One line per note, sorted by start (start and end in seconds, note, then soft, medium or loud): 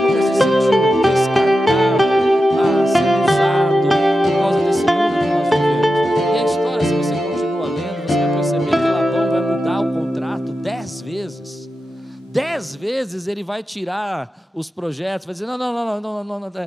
0.00 0.43 G4 medium
0.08 0.39 G3 medium
0.08 0.39 C4 medium
0.08 0.40 E4 medium
0.08 0.40 G4 medium
0.39 0.91 C3 medium
0.39 0.91 G3 medium
0.39 0.91 C4 medium
0.39 0.91 E4 medium
0.39 0.90 G4 medium
0.39 0.72 C5 medium
0.72 1.04 A4 medium
0.91 1.03 C4 soft
0.91 1.03 E4 soft
0.91 1.04 G4 medium
1.03 1.36 C3 medium
1.03 1.34 G3 medium
1.03 1.35 C4 medium
1.03 1.35 E4 medium
1.03 1.35 G4 medium
1.03 1.36 G4 medium
1.35 1.67 G3 medium
1.35 1.67 C4 medium
1.35 1.67 E4 medium
1.35 1.67 G4 medium
1.67 1.99 C3 medium
1.67 1.97 G3 medium
1.67 1.98 C4 medium
1.67 1.99 E4 medium
1.67 2.00 G4 medium
1.67 1.99 A4 medium
1.99 2.18 G3 medium
1.99 2.19 C4 soft
1.99 2.19 E4 soft
1.99 2.95 G4 medium
1.99 2.18 G4 medium
2.19 2.51 C4 soft
2.19 2.50 E4 soft
2.19 2.49 G4 soft
2.50 2.63 C4 soft
2.50 2.64 E4 soft
2.50 2.63 G4 soft
2.63 2.95 G3 medium
2.63 2.96 C4 medium
2.63 2.96 E4 medium
2.63 2.96 G4 medium
2.95 3.28 C3 medium
2.95 3.28 G3 medium
2.95 3.28 C4 medium
2.95 3.27 F4 medium
2.95 3.29 G4 medium
3.28 3.92 D3 medium
3.28 3.91 F3 medium
3.28 3.91 D4 medium
3.28 3.92 F4 medium
3.28 3.90 G4 medium
3.28 3.92 A4 medium
3.91 4.23 F3 medium
3.91 4.23 D4 medium
3.91 4.24 F4 medium
3.91 4.88 G4 medium
3.91 4.24 A4 medium
4.24 4.56 D3 medium
4.24 4.55 F3 medium
4.24 4.56 D4 medium
4.24 4.56 F4 medium
4.24 4.56 A4 medium
4.56 4.75 F3 soft
4.56 4.76 D4 soft
4.56 4.75 F4 medium
4.56 4.74 A4 medium
4.75 5.08 D4 soft
4.75 5.07 F4 soft
4.75 5.06 A4 soft
4.88 5.48 F4 medium
5.07 5.20 D4 soft
5.07 5.20 F4 soft
5.07 5.20 A4 soft
5.20 5.52 F3 soft
5.20 5.52 D4 medium
5.20 5.52 F4 medium
5.20 5.52 A4 medium
5.52 6.03 D3 medium
5.52 6.04 F3 medium
5.52 6.04 D4 medium
5.52 6.03 F4 medium
5.52 5.82 A4 medium
5.52 6.02 A4 medium
5.83 8.04 A4 medium
6.03 6.15 D4 soft
6.03 6.16 F4 soft
6.03 6.16 A4 soft
6.15 6.48 D3 medium
6.15 6.46 F3 medium
6.15 6.47 D4 medium
6.15 6.48 F4 medium
6.15 6.48 A4 medium
6.47 6.79 F3 soft
6.47 6.79 D4 soft
6.47 6.80 F4 medium
6.47 6.80 A4 medium
6.80 7.12 D3 medium
6.80 7.11 F3 medium
6.80 7.12 D4 medium
6.80 7.13 F4 medium
6.80 7.13 A4 medium
7.12 7.31 F3 soft
7.12 7.32 D4 medium
7.12 7.31 F4 medium
7.12 7.30 A4 medium
7.31 7.64 D4 soft
7.31 7.63 F4 soft
7.31 7.62 A4 soft
7.63 7.76 D4 soft
7.63 7.76 F4 soft
7.63 7.76 A4 soft
7.76 8.07 F3 medium
7.76 8.08 D4 medium
7.76 8.08 F4 medium
7.76 8.08 A4 medium
8.08 8.59 D3 medium
8.08 8.60 F3 medium
8.08 8.60 D4 medium
8.08 8.59 F4 medium
8.08 8.58 A4 medium
8.59 8.73 D4 soft
8.59 8.73 F4 soft
8.59 8.72 A4 soft
8.69 12.77 C3 medium
8.73 12.79 G3 medium
8.73 12.81 C4 medium
8.73 12.75 E4 medium
8.79 12.83 E4 medium
8.79 12.84 G4 medium